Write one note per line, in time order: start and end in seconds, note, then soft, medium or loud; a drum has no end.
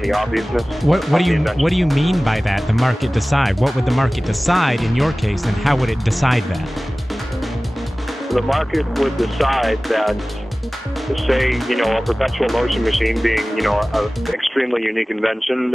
0.04 0.13 A#1 soft
0.04 0.14 A#3 medium
0.04 kick medium
0.04 closed hi-hat medium
0.14 0.43 A#1 medium
0.14 clap loud
0.14 closed hi-hat medium
0.26 0.35 A#3 medium
0.26 kick medium
0.37 0.46 G#3 medium
0.37 snare loud
0.37 closed hi-hat medium
0.49 0.56 G#1 medium
0.49 0.57 G#4 medium
0.49 kick medium
0.59 0.99 D#1 medium
0.59 kick loud
0.59 closed hi-hat medium
0.71 0.79 D#4 medium
0.71 snare soft
0.81 kick medium
0.81 closed hi-hat medium
0.92 1.01 D#5 medium
0.92 snare soft
1.02 snare loud
1.02 clap loud
1.02 closed hi-hat medium
1.15 1.24 F#4 medium
1.15 snare soft
1.25 1.65 C#2 medium
1.25 1.36 C#4 medium
1.25 closed hi-hat medium
1.47 kick loud
1.47 closed hi-hat medium
1.69 2.75 D#1 loud
1.69 kick medium
1.69 closed hi-hat medium
1.81 2.02 D#4 medium
1.91 snare loud
1.91 clap loud
1.91 closed hi-hat medium
2.03 2.13 F#4 medium
2.13 2.24 C#4 medium
2.13 snare soft
2.13 closed hi-hat medium
2.25 snare soft
2.35 kick loud
2.35 closed hi-hat medium
2.47 closed hi-hat soft
2.57 2.67 D#4 medium
2.57 snare soft
2.57 closed hi-hat medium
2.79 snare loud
2.79 clap medium
2.79 open hi-hat medium
2.91 2.96 G#4 medium
3.01 3.41 C#2 medium
3.01 3.13 C#4 medium
3.01 closed hi-hat medium
3.14 snare soft
3.24 closed hi-hat medium
3.46 kick medium
3.46 closed hi-hat medium
3.57 3.62 D#4 medium
3.57 closed hi-hat soft
3.67 clap medium
3.67 closed hi-hat medium
3.79 3.89 F#4 medium
3.79 kick medium
3.90 4.12 G#4 medium
3.90 snare loud
3.90 closed hi-hat medium
4.02 kick medium
4.12 4.52 F1 loud
4.12 kick loud
4.12 closed hi-hat medium
4.23 4.32 F3 medium
4.23 snare soft
4.34 kick medium
4.34 closed hi-hat medium
4.46 4.54 F4 medium
4.46 snare medium
4.56 snare loud
4.56 clap medium
4.56 closed hi-hat medium
4.68 4.78 G#3 medium
4.68 snare soft
4.78 5.18 D#1 medium
4.78 4.89 D#3 medium
4.78 snare loud
4.78 closed hi-hat medium
5.00 snare loud
5.00 closed hi-hat medium
5.22 6.28 F1 loud
5.22 kick medium
5.22 closed hi-hat medium
5.34 5.55 F3 medium
5.44 snare loud
5.44 clap medium
5.44 closed hi-hat medium
5.56 5.66 G#3 loud
5.66 5.77 D#3 medium
5.66 snare soft
5.66 closed hi-hat medium
5.78 snare soft
5.88 kick loud
5.88 closed hi-hat medium
6.00 closed hi-hat soft
6.10 6.20 F3 medium
6.10 snare soft
6.10 closed hi-hat medium
6.32 snare loud
6.32 clap loud
6.32 open hi-hat medium
6.44 6.49 A#3 medium
6.54 6.94 D#1 medium
6.54 6.65 D#3 medium
6.54 closed hi-hat medium
6.66 snare soft
6.76 snare medium
6.76 closed hi-hat medium
6.88 kick medium
6.98 kick medium
6.98 closed hi-hat medium
7.10 7.18 F1 soft
7.10 7.19 G#3 medium
7.10 snare medium
7.10 closed hi-hat medium
7.20 7.37 F1 medium
7.20 kick medium
7.20 clap medium
7.32 7.42 C4 medium
7.32 kick medium
7.32 closed hi-hat medium
7.42 7.59 A#1 medium
7.42 7.53 A#3 medium
7.42 snare loud
7.42 closed hi-hat medium
7.54 7.64 A#3 medium
7.54 kick medium
7.64 8.04 A#1 loud
7.64 kick loud
7.64 closed hi-hat medium
7.76 7.85 A#3 medium
7.76 snare soft
7.86 kick medium
7.86 closed hi-hat medium
7.98 snare medium
8.08 snare loud
8.08 clap medium
8.08 closed hi-hat medium
8.20 8.30 C#4 medium
8.20 snare soft
8.30 8.70 G#1 medium
8.30 8.42 G#3 medium
8.30 closed hi-hat medium
8.43 8.51 A#4 medium
8.53 kick loud
8.53 closed hi-hat medium
8.75 9.81 A#1 medium
8.75 kick medium
8.75 closed hi-hat medium
8.87 9.08 A#3 medium
8.97 snare loud
8.97 clap loud
8.97 closed hi-hat medium
9.09 9.19 C#4 loud
9.19 9.30 G#3 medium
9.19 snare soft
9.19 closed hi-hat medium
9.31 snare soft
9.41 kick loud
9.41 closed hi-hat medium
9.53 closed hi-hat soft
9.63 9.73 A#3 medium
9.63 snare soft
9.63 closed hi-hat medium
9.85 snare loud
9.85 clap loud
9.85 open hi-hat medium
9.97 10.02 D#4 medium
10.07 10.47 G#1 medium
10.07 10.18 G#3 medium
10.07 closed hi-hat medium
10.19 snare soft
10.29 closed hi-hat medium
10.51 kick medium
10.51 closed hi-hat medium
10.63 10.68 A#3 medium
10.63 closed hi-hat soft
10.73 clap loud
10.73 closed hi-hat medium
10.85 10.95 C#4 medium
10.85 kick medium
10.96 11.28 D#4 medium
10.96 snare loud
10.96 closed hi-hat medium
11.07 kick medium
11.18 11.57 A#1 loud
11.18 kick loud
11.18 closed hi-hat medium
11.29 11.38 A#3 medium
11.29 snare soft
11.40 kick medium
11.40 closed hi-hat medium
11.52 snare medium
11.61 snare loud
11.61 clap loud
11.61 closed hi-hat medium
11.74 11.83 C#4 medium
11.74 snare soft
11.84 12.24 G#1 medium
11.84 11.95 G#3 medium
11.84 closed hi-hat medium
11.96 12.04 A#4 medium
12.06 kick loud
12.06 closed hi-hat medium
12.28 13.34 A#1 loud
12.28 kick medium
12.28 closed hi-hat medium
12.40 12.61 A#3 medium
12.50 snare loud
12.50 clap loud
12.50 closed hi-hat medium
12.62 12.72 C#4 loud
12.72 12.83 G#3 medium
12.72 snare soft
12.72 closed hi-hat medium
12.84 snare soft
12.94 kick loud
12.94 closed hi-hat medium
13.06 closed hi-hat soft
13.16 13.26 A#3 medium
13.16 snare soft
13.16 closed hi-hat medium
13.38 snare loud
13.38 clap loud
13.38 open hi-hat medium
13.50 13.55 D#4 medium
13.60 14.00 G#1 medium
13.60 13.72 G#3 medium
13.60 snare loud
13.60 closed hi-hat medium
13.72 kick medium
13.82 kick medium
13.82 closed hi-hat medium
13.94 snare loud
13.94 closed hi-hat medium
14.04 kick medium
14.16 14.24 A#1 soft
14.16 14.26 A#3 medium
14.16 kick medium
14.16 closed hi-hat medium
14.26 14.33 A#1 medium
14.26 clap loud
14.26 closed hi-hat medium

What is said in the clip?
the obviousness? What, what do you invention? What do you mean by that? The market decide. What would the market decide in your case, and how would it decide that? The market would decide that, say, you know, a perpetual motion machine being, you know, an extremely unique invention.